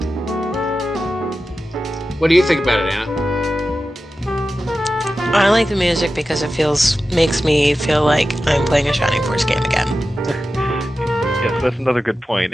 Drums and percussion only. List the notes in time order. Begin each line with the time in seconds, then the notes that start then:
0.01 ride
0.27 hi-hat pedal, ride
0.43 ride
0.54 ride
0.79 hi-hat pedal, ride
0.95 snare, ride
1.32 hi-hat pedal, ride
1.47 ride
1.57 ride
1.85 hi-hat pedal, ride
2.00 ride
2.11 ride
2.37 hi-hat pedal, ride
2.53 kick, ride
2.64 ride
2.90 hi-hat pedal, ride
3.17 ride
3.43 hi-hat pedal, ride
3.59 ride
3.96 hi-hat pedal, ride
4.11 ride
4.22 ride
4.37 ride
4.48 hi-hat pedal, ride
4.57 snare
4.66 snare
4.75 ride
5.01 hi-hat pedal, ride
5.17 snare, ride
5.54 hi-hat pedal, ride
5.70 ride
5.81 ride
5.89 snare
5.96 snare, ride
6.07 hi-hat pedal, ride
6.33 ride
6.48 kick
6.59 snare, hi-hat pedal, ride
6.74 kick, ride
6.85 ride
7.12 hi-hat pedal, ride
7.27 ride
7.39 ride
7.64 hi-hat pedal, ride
7.91 ride
8.17 hi-hat pedal, ride
8.44 ride
8.70 hi-hat pedal, ride
8.96 ride
9.22 hi-hat pedal, ride
9.38 kick, ride
9.75 hi-hat pedal, ride
9.91 ride
10.01 ride
10.28 hi-hat pedal, ride
10.44 ride
10.54 ride
10.81 hi-hat pedal, ride
10.96 ride
11.07 ride
11.22 kick, ride
11.34 hi-hat pedal
11.49 ride
11.60 ride